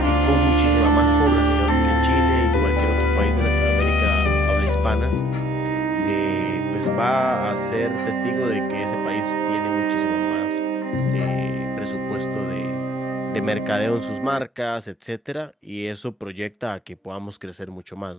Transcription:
<<
  \new Staff \with { instrumentName = "Violin" } { \time 3/4 \key c \dorian \tempo 4 = 69 f'4 a'8 g'8 a'4 | b'4 d''8 ees''8 d''8 b'8 | r2. | r2. |
r2. | }
  \new Staff \with { instrumentName = "Synth pluck" } { \time 3/4 \key c \dorian d'16 d''16 a'16 d''16 d'16 a'16 d''16 f'16 d'16 a'16 a'16 r16 | g'16 g''16 d''16 g''16 g'16 d''16 g''16 b'16 g'16 d''16 d''16 r16 | r2. | r2. |
r2. | }
  \new Staff \with { instrumentName = "Ambient pad" } { \time 3/4 \key c \dorian << { f''2.~ | f''2. | c''2.~ | c''2. |
ees''2. | } \\ { <a f'>2. | <g g'>2. | <g g'>2.~ | <g g'>2. |
<g g'>2. | } >> }
  \new Staff \with { instrumentName = "Cello" } { \time 3/4 \key c \dorian d'2 c'4 | b2~ b8 r8 | ees'2 bes4 | c'4 ees'2 |
c'2. | }
  \new Staff \with { instrumentName = "Felt piano" } { \time 3/4 \key c \dorian d,16 f''16 f'16 a16 a,16 f''16 f'16 a16 a,16 f''16 f'16 a16 | d,16 d''16 g'16 g16 d16 d''16 g'16 g16 d16 d''16 g'16 g16 | c,4 g,4 <g g' ees''>4~ | <g g' ees''>2. |
<c, c g g' ees'' g''>2. | }
  \new Staff \with { instrumentName = "Sub bass" } { \clef bass \time 3/4 \key c \dorian d,2.~ | d,2. | r2. | r2. |
r2. | }
>>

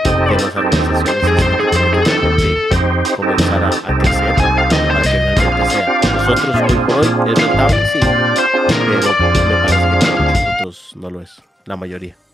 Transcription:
<<
  \new Staff \with { instrumentName = "Lead electric guitar" } { \time 4/4 \key f \mixolydian \tempo 4 = 90 ees''8 r4 c''16 aes'16 c''16 aes'16 c''16 aes'16 a'4 | r2 f''8 aes''16 f''16 ees''16 c''16 ees''8 | f''2 r4 f''8 d''8~ | d''8 c''8 bes'8 d''4 f''8 f''4 | }
  \new Staff \with { instrumentName = "Tonewheel organ" } { \time 4/4 \key f \mixolydian <c' ees' g' a'>8. <c' ees' g' a'>8. r16 <c' ees' g' a'>4.~ <c' ees' g' a'>16 r8 | <c' ees' g' c''>8. <c' ees' g' a'>8. r16 <c' ees' g' a'>4.~ <c' ees' g' a'>16 r8 | <c' d' f' aes'>8. <c' d' f' g'>8. r16 <c' d' f' aes'>4.~ <c' d' f' aes'>16 r8 | <c' d' f' g'>8. <c' d' f' aes'>8. r16 <c' d' f' aes'>4.~ <c' d' f' aes'>16 r8 | }
  \new Staff \with { instrumentName = "Fingered electric bass" } { \clef bass \time 4/4 \key f \mixolydian f,,8 r8 ees,8 r16 f,8 r16 f,8 r16 ees,8 r16 | f,8 r8 f,8 r16 c,8. c,8 d,8 c,8 | bes,,8 r8 aes,,8 r16 bes,8 r16 bes,8 r16 aes,,8 r16 | bes,8 r8 bes,8 r16 f,8. f,8 r16 d,16 r8 | }
  \new DrumStaff \with { instrumentName = "Drums" } \drummode { \time 4/4 <hh bd>8 hh8 <hh sn>8 hh8 <hh bd>8 hh8 <hh sn>8 <hh bd sn>8 | <hh bd>8 hh8 <hh sn>8 hh8 <hh bd>8 <hh bd>8 <hh sn>8 <hh sn>8 | <hh bd>8 hh8 <hh sn>8 <hh sn>8 <hh bd>16 sn16 hh8 <hh sn>8 <hh bd>8 | <hh bd>8 hh8 <hh sn>8 hh8 <hh bd>8 hh8 <hh sn>8 <hh bd>8 | }
>>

